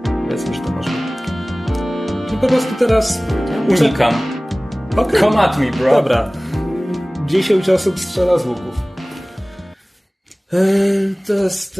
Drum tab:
HH |x-xxxxxxx-xxxxxx|x-xxxxxxx-xxxxxx|x-xxxxxxx-xxxxxx|
SD |----o-------o---|-o--o-------o---|----o-------o---|
CG |o-ooo-ooo-ooo-oo|o-ooo-ooo-ooo-oo|o-ooo-ooo-ooo-oo|
BD |o-------o-----o-|o-----o-o-----o-|o-------o-----o-|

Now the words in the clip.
Powiedzmy, że to możliwe. Czyli po prostu teraz... Unikam. Okej. Come at me, bro. Dobra. Mm, 10 osób strzela z łuków. Eee, to jest...